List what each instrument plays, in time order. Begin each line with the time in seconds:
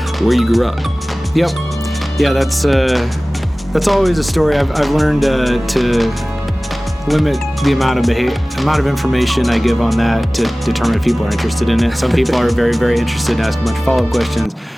Already playing: detuned saw bass D2, string section F#3 B3 D4 A4
0.06 synth pluck C#6, shaker
0.15 clap
0.31 shaker
0.39 synth pluck E6
0.54 kick, shaker
0.78 cross-stick
0.84 synth pluck C#6, kick, cross-stick
0.98 string section D5, shaker
1.09 clap
1.24 kick, shaker
1.48 shaker
1.56 synth pluck C#6
1.71 shaker
1.95 shaker
2.02 clap
2.18 shaker
2.26 synth pluck E6
2.41 shaker
2.73 kick
2.88 shaker
2.96 cross-stick, clap
3.12 shaker
3.35 cross-stick, shaker
3.43 detuned saw bass F#1, kick
3.58 shaker
3.80 string section A3 E4, shaker
3.90 string section C#5, clap
4.05 shaker
4.26 string section G#4, kick, shaker
4.52 cross-stick
4.60 kick, cross-stick
4.75 shaker
4.84 clap
4.99 kick, shaker
5.22 shaker
5.46 shaker
5.69 shaker
5.78 clap
5.93 shaker
6.01 clap
6.17 shaker
6.48 kick
6.63 shaker
6.72 cross-stick, clap
6.87 kick, shaker
7.10 cross-stick, shaker
7.18 detuned saw bass C#2, string section E3, kick
7.33 shaker
7.41 string section C#4, synth pluck G#5
7.50 string section B3
7.57 synth pluck C#6, shaker
7.65 clap
7.81 shaker
7.88 synth pluck G#5
8.04 kick, shaker
8.27 cross-stick
8.36 kick, cross-stick
8.51 shaker
8.59 clap
8.74 kick, shaker
8.97 shaker
9.21 shaker
9.30 synth pluck C#6
9.44 synth pluck E6, shaker
9.53 clap
9.68 shaker
9.91 shaker
10.23 kick
10.38 shaker
10.46 cross-stick, clap
10.61 shaker
10.84 cross-stick, shaker
10.94 detuned saw bass D2, kick
11.08 shaker
11.31 shaker
11.40 clap
11.55 string section D4 A4, shaker
11.79 kick, shaker
12.02 cross-stick
12.11 kick, cross-stick
12.25 shaker
12.34 clap
12.49 kick, shaker
12.73 shaker
12.96 shaker
13.19 shaker
13.28 clap
13.43 shaker
13.66 shaker
13.98 kick
14.14 shaker
14.22 cross-stick, clap
14.37 shaker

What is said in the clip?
where you grew up. Yep. Yeah, that's uh, that's always a story. I've I've learned uh, to limit the amount of beha- amount of information I give on that to determine if people are interested in it. Some people are very very interested and ask a bunch of follow up questions.